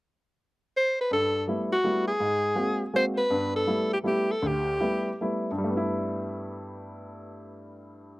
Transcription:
X:1
M:3/4
L:1/8
Q:"Swing" 1/4=161
K:G
V:1 name="Alto saxophone"
z4 c B | A2 z F2 _A- | _A4 c B- | B A2 G G A |
G4 z2 | z6 | z6 |]
V:2 name="Grand piano"
z6 | G,,2 [G,A,B,E] z [G,A,B,E] z | _A,,2 [_A,_B,C_G] z [A,B,CG] z | [G,,B,]2 [G,A,B,E] z [G,A,B,E] z |
D,,2 [G,A,B,E] z [G,A,B,E] z | [G,,G,A,B,E]6- | [G,,G,A,B,E]6 |]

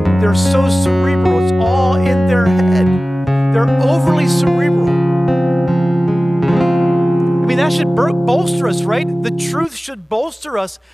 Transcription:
X:1
M:4/4
L:1/8
Q:1/4=75
K:Db
V:1 name="Nylon-string guitar" clef=bass
G,, D G, G G,, D G, D, | D, C F, F D, C F, A, | [D,F,A,CF]8 |]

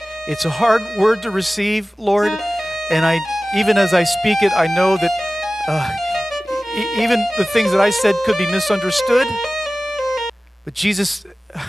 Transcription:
X:1
M:3/4
L:1/16
Q:1/4=89
K:Eb
V:1 name="Violin"
e8 z4 | E f e2 b2 a g f e f2 | g a g2 (3f2 e2 a2 g2 f e | d c B2 f2 e d c B c2 |
d e d2 (3c2 B2 e2 d2 c B |]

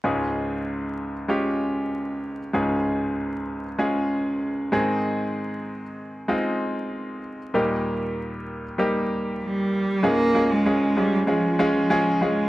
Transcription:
X:1
M:4/4
L:1/16
Q:1/4=96
K:Dblyd
V:1 name="Grand piano"
[A,DFA]6- [A,DFA] z [A,DFG]6- [A,DFG] z | [A,DFA]6- [A,DFA] z [A,DFA]6 [A,CEA]2- | [A,CEA]4- [A,CEA] z3 [A,CEF]6- [A,CEF] z | [G,B,EG]6- [G,B,EG] z [G,B,EG]6- [G,B,EG] z |
[A,DFA]2 [A,DFA]2 [A,DFA]2 [A,DFA]2 [A,DFA]2 [A,DFA]2 [A,DFA]2 [A,DFA]2 |]
V:2 name="Grand piano" clef=bass
[D,,A,,]16 | [D,,A,,]12- [D,,A,,]2 [A,,E,]2- | [A,,E,]12- [A,,E,]2 z2 | [E,,B,,]16 |
[D,,A,,]16 |]
V:3 name="Cello" clef=bass
z16 | z16 | z16 | z12 G,4 |
B,3 A,3 G,2 F,3 F,3 A,2 |]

